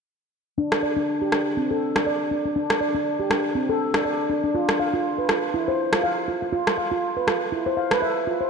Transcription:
0.58 handpan D4
0.72 cross-stick
0.83 handpan D5
0.97 handpan D4
1.22 handpan G4
1.32 handpan D4, cross-stick
1.57 handpan C4
1.71 handpan A4
1.96 handpan D4, cross-stick
2.06 handpan D5
2.31 handpan D4
2.45 handpan D4
2.56 handpan D4
2.70 cross-stick
2.81 handpan D5
2.95 handpan D4
3.20 handpan G4
3.30 handpan D4, cross-stick
3.55 handpan C4
3.69 handpan A4
3.94 handpan D4, cross-stick
4.05 handpan D5
4.30 handpan D4
4.44 handpan D4
4.55 handpan F4
4.69 cross-stick
4.80 handpan F5
4.94 handpan F4
5.18 handpan B4
5.29 handpan F4, cross-stick
5.54 handpan E4
5.68 handpan C5
5.93 handpan F4, cross-stick
6.03 handpan F5
6.28 handpan F4
6.42 handpan F4
6.53 handpan F4
6.67 cross-stick
6.78 handpan F5
6.92 handpan F4
7.17 handpan B4
7.27 handpan F4, cross-stick
7.52 handpan E4
7.66 handpan C5
7.77 handpan F5
7.91 handpan B4, cross-stick
8.02 handpan E5
8.27 handpan F4
8.41 handpan C5

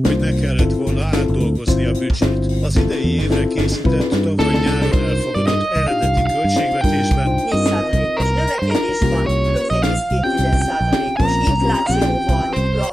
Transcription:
0.04 fingered electric bass C2, reed electric piano A#3 D4 F4 C5, snare, closed hi-hat
0.19 closed hi-hat
0.32 open hi-hat
0.46 closed hi-hat
0.59 fingered electric bass G1, reed electric piano C4 E4 F4 A4, kick, closed hi-hat
0.74 closed hi-hat
0.87 fingered electric bass G1, snare, closed hi-hat
1.01 closed hi-hat
1.12 reed electric piano C4 E4 F4 A4, snare, closed hi-hat
1.28 fingered electric bass G1, closed hi-hat
1.40 fingered electric bass D2, closed hi-hat
1.55 muted fingered electric bass stroke, closed hi-hat
1.67 fingered electric bass G1, reed electric piano C4 E4 F4 C5, kick, closed hi-hat
1.95 closed hi-hat
2.10 kick
2.21 fingered electric bass G1, reed electric piano C4 E4 F4 C5, snare, closed hi-hat
2.49 open hi-hat
2.64 closed hi-hat
2.75 reed electric piano C4 E4 F4 A4, kick, snare
2.92 snare
3.04 fingered electric bass E2
3.19 fingered electric bass G1, snare
3.30 reed electric piano C4 E4 F4 A4, snare
3.58 fingered electric bass G1, snare
3.72 snare
3.84 fingered electric bass C2, reed electric piano C4 E4 F4 B4, kick
4.00 snare
4.12 fingered electric bass G2, snare
4.38 fingered electric bass D2, reed electric piano C4 E4 F4 A4, lead electric guitar A4, snare
4.54 snare
4.66 fingered electric bass C2, snare
4.82 snare
4.92 fingered electric bass C2, reed electric piano D4 D#4 F4 A#4, lead electric guitar C5, kick, closed hi-hat
5.08 closed hi-hat
5.21 closed hi-hat
5.34 fingered electric bass G2, lead electric guitar D5, closed hi-hat
5.47 lead electric guitar D#5, snare, closed hi-hat
5.63 closed hi-hat
5.75 fingered electric bass C2, closed hi-hat
5.88 reed electric piano D4 D#4 F4 G4, lead electric guitar F5, muted fingered electric bass stroke, closed hi-hat
6.02 fingered electric bass C2, closed hi-hat
6.17 kick, closed hi-hat
6.27 lead electric guitar F5, closed hi-hat
6.44 fingered electric bass G2
6.54 reed electric piano D4 D#4 F4 C5, snare, closed hi-hat
6.71 muted fingered electric bass stroke, closed hi-hat
6.81 fingered electric bass G2, reed electric piano D4 D#4 F4 A#4, lead electric guitar G5, kick, open hi-hat
7.11 fingered electric bass C2, kick, closed hi-hat
7.25 reed electric piano D4 D#4 F4 C5, closed hi-hat
7.38 closed hi-hat
7.52 fingered electric bass G2, reed electric piano C4 D#4 F4 A#4, lead electric guitar D#5, closed hi-hat
7.65 snare, closed hi-hat
7.93 fingered electric bass C2, kick, closed hi-hat
8.17 fingered electric bass C2, lead electric guitar A#4, closed hi-hat
8.47 closed hi-hat
8.59 fingered electric bass G2, lead electric guitar C5, closed hi-hat
8.71 reed electric piano D4 D#4 F4, lead electric guitar A#4, snare, closed hi-hat
8.75 reed electric piano A#4
8.89 muted fingered electric bass stroke
9.01 fingered electric bass C2, reed electric piano A#3 C#4 F4 G4, kick, open hi-hat
9.17 closed hi-hat
9.26 fingered electric bass C2, lead electric guitar C#5, closed hi-hat
9.44 snare, closed hi-hat
9.56 closed hi-hat
9.70 fingered electric bass A#1, lead electric guitar D#5, closed hi-hat
9.82 lead electric guitar F5, snare, closed hi-hat
9.98 closed hi-hat
10.10 fingered electric bass C2, closed hi-hat
10.24 reed electric piano C4 C#4 F4 G4, lead electric guitar G5, closed hi-hat
10.37 fingered electric bass C2, closed hi-hat
10.53 kick, closed hi-hat
10.62 lead electric guitar G5, closed hi-hat
10.81 fingered electric bass A#1
10.92 reed electric piano C4 C#4 F4 G4, snare, closed hi-hat
11.07 muted fingered electric bass stroke, closed hi-hat
11.17 fingered electric bass A#1, reed electric piano C4 C#4 F4 A#4, lead electric guitar A#5, kick, open hi-hat
11.47 fingered electric bass C2, kick, closed hi-hat
11.61 reed electric piano C4 C#4 F4 G4, snare, closed hi-hat
11.74 closed hi-hat
11.87 fingered electric bass A#1, reed electric piano C4 C#4 F4 G4, lead electric guitar G5, snare, closed hi-hat
12.01 snare, closed hi-hat
12.29 fingered electric bass C2, kick, closed hi-hat
12.53 fingered electric bass C2, lead electric guitar C5, closed hi-hat
12.83 closed hi-hat

